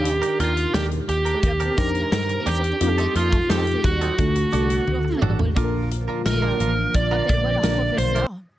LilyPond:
<<
  \new Staff \with { instrumentName = "Lead electric guitar" } { \time 4/4 \key bes \major \tempo 4 = 87 g'8 f'8 g'8 g'4 bes'8 bes'8 g'8~ | g'8 f'8 g'8 fis'2 r8 | r4 bes'4 d''8 d''4 c''8 | }
  \new Staff \with { instrumentName = "Clean electric guitar" } { \time 4/4 \key bes \major r16 <d' g' bes'>16 <d' g' bes'>16 r16 <d' g' bes'>16 r8 <d' g' bes'>16 r16 <d' g' bes'>16 <d' g' bes'>16 r8. <d' g' bes'>16 r16 | r16 <c' ees' a'>16 <c' ees' a'>16 r16 <c' ees' a'>16 r8 <c' ees' a'>16 r8 <d' fis' a'>16 <d' fis' a'>16 r8 <d' fis' a'>16 r16 | <d' f' bes'>8 r16 <d' f' bes'>16 r16 <d' f' bes'>16 <d' f' bes'>16 r8 <d' f' bes'>16 r8 <d' f' bes'>16 r8 <d' f' bes'>16 | }
  \new Staff \with { instrumentName = "FM electric piano" } { \time 4/4 \key bes \major <d' ees' g' bes'>4 r4. <d' ees' g' c''>4 r8 | <c' ees' f' g' a'>4. r8 <a d' fis' a'>8 <a d' fis' a'>4 r8 | <bes d' f' a' bes'>4. r4. <bes d' f' bes'>8. r16 | }
  \new Staff \with { instrumentName = "FM electric piano" } { \clef bass \time 4/4 \key bes \major ees4 r2. | r2 d4. r8 | bes,4. r2 r8 | }
  \new Staff \with { instrumentName = "Analog synth pad" } { \clef bass \time 4/4 \key bes \major r1 | r1 | <d f bes f'>1 | }
  \new Staff \with { instrumentName = "Picked electric bass" } { \clef bass \time 4/4 \key bes \major ees,8 ees,8 ees,8 ees,8 ees,8 f,8 g,8 e,8 | f,8 f,8 f,8 ees,8 d,8 c,8 d,8 a,,8 | bes,,4 bes,,8 a,,8 bes,,8 bes,,8 bes,,8 b,,8 | }
  \new DrumStaff \with { instrumentName = "Drums" } \drummode { \time 4/4 hh16 hh16 hh16 hh16 sn16 hh16 hh16 hh16 <hh bd>16 hh16 <hh bd>16 hh16 sn16 hh16 hh16 hh16 | hh16 hh16 hh16 <hh bd>16 sn16 hh16 <hh bd>16 hh16 <hh bd>16 hh16 hh16 hh16 tommh8 toml16 tomfh16 | <hh bd>8 hh8 <hh sn>8 hh8 <hh bd>8 <hh bd>8 <hh sn>8 hh16 hh16 | }
>>